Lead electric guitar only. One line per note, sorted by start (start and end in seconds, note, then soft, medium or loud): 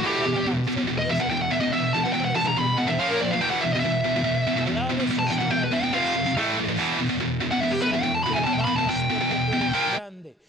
0.07 0.45 G4 medium
0.99 1.09 D#5 medium
1.11 1.21 E5 medium
1.20 1.30 F#5 medium
1.30 1.41 G5 loud
1.42 1.52 F#5 medium
1.51 1.60 E5 loud
1.61 1.72 D#5 medium
1.72 1.93 E5 medium
1.93 2.04 A5 loud
2.04 2.12 F#5 medium
2.13 2.24 G5 medium
2.25 2.36 F#5 medium
2.36 2.47 A5 loud
2.47 2.58 A#5 medium
2.58 2.78 B5 loud
2.78 2.89 F#5 medium
2.88 2.99 E5 medium
2.99 3.10 F5 loud
3.08 3.20 A#4 medium
3.21 3.31 D5 loud
3.31 3.41 F5 medium
3.41 3.50 G5 loud
3.50 3.61 F#5 medium
3.61 3.72 E5 loud
3.73 3.79 D#5 medium
3.80 4.62 E5 medium
5.19 5.30 A5 medium
5.27 5.38 G5 loud
5.39 5.51 F#5 medium
5.51 5.62 G5 medium
5.64 5.74 B4 medium
5.73 5.83 E5 loud
5.83 5.93 G5 loud
5.94 6.33 F5 medium
7.51 7.60 F#5 medium
7.60 7.72 E5 medium
7.71 7.81 G4 medium
7.82 7.93 B4 medium
7.91 8.02 E5 medium
8.02 8.14 G5 medium
8.15 8.23 A5 loud
8.24 8.34 B5 loud
8.34 8.44 G#5 loud
8.44 8.52 A5 loud
8.53 8.60 G5 loud
8.61 8.64 A5 loud
8.65 8.76 B5 loud
8.77 8.88 A5 medium
8.88 10.01 G5 medium